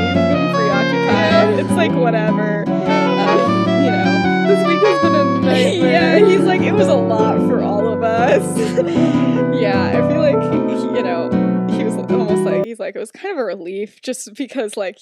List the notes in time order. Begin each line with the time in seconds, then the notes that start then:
Already playing: F#2 F3 A#3 C#4 A#4 F5 F#5
0.14 F3 A#3 C#4 E5
0.32 C#3 D#5
0.54 C#5
0.72 F3 A#3 C#4 C5
0.93 A#4
1.07 A2 G3 B3 C#4 A4
1.12 B4 G5
1.30 G3 B3 C#4 E5
1.69 G3 B3 C#4
1.89 E3
2.27 G3 B3 C#4 B5
2.66 D3 F#3 C#4 E4 F#4 C#5
2.71 E5
2.86 F#3 C#4 E4 A4
3.09 B4
3.26 G#4 A#4 C#5
3.45 A2 F#3 C#4 E4 D5
3.65 F#3 C#4 E4 E5
3.88 F#5
4.03 F#3 C#4 E4 G5
4.23 D3 F#3 C#4 E4 F#5
4.45 E5
4.66 D5
4.84 G#4 A#4 C#5
5.02 A2 F#3 C#4 E4
5.42 F#3 C#4 E4
5.81 D3 F#3 C#4 E4
6.00 F#3 C#4 E4
6.21 A4
6.37 D3 F#3 C#4
6.58 A2 F#3 C#4 E4
6.77 F#3 C#4 E4 C#5
7.19 F3 B3 D4 A4
7.36 G2 F3 B3
7.79 B4
8.17 D3 F3 B3 D4
8.55 F3 B3 D4
8.94 C3 E3 B3 D4
9.14 E3 B3 D4
9.36 B4
9.73 G2 E3 B3 D4
9.93 C3 E3 B3 D4 D5
10.33 A4
10.51 B2 A3 C4 D#4
10.94 B4
11.32 F#3 A3 C4 D#4
11.71 A3 C4 D#4
12.08 E3 G3 D4 F#4
12.28 G3 D4 F#4
12.51 D5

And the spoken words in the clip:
You've been preoccupied. Yeah. It's like whatever." Um, you know. this week has been a nightmare. yeah, he's like, "It was a lot for all of us." yeah, I feel like you know he was almost like he's like it was kind of a relief just because like